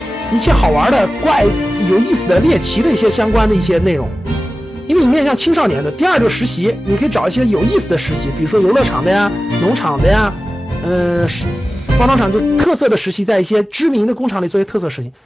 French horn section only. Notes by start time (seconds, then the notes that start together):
Already playing: A3
0.46 A#3
1.18 F4
1.39 D4
2.11 A#3
2.34 C4
4.24 C4 G4
6.18 D#4
8.08 A#3 D4
10.00 A3 C4
10.95 F3 B3
11.88 C4
12.37 D4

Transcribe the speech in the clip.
一切好玩的、怪有意思的、猎奇的一些相关的一些内容。因为你面向青少年的。第二就是实习，你可以找一些有意思的实习，比如说游乐场的呀、农场的呀，呃，包装厂就特色的实习，在一些知名的工厂里做一些特色实习。